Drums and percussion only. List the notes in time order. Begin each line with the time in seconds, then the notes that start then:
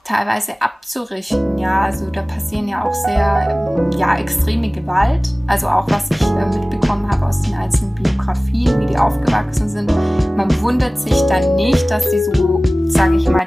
5.91 snare
6.11 snare
6.21 kick, closed hi-hat
6.52 shaker
6.82 snare, closed hi-hat
7.12 kick, shaker
7.44 closed hi-hat
7.74 kick, closed hi-hat, shaker
8.05 snare, closed hi-hat
8.35 shaker
8.66 kick, closed hi-hat
8.97 shaker
9.27 snare, closed hi-hat
9.57 kick, shaker
9.89 closed hi-hat
10.19 kick, closed hi-hat, shaker
10.50 snare, closed hi-hat
10.80 kick, shaker
11.11 kick, closed hi-hat
11.42 shaker
11.72 snare, closed hi-hat
12.02 closed hi-hat, shaker
12.34 kick, closed hi-hat
12.64 kick, closed hi-hat, shaker
12.95 snare, closed hi-hat
13.25 shaker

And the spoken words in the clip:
teilweise abzurichten. Ja, also da passieren ja auch sehr, ja, extreme Gewalt. Also auch was ich äh, mitbekommen habe aus den einzelnen Biografien, wie die aufgewachsen sind. Man wundert sich dann nicht, dass sie so, sage ich mal,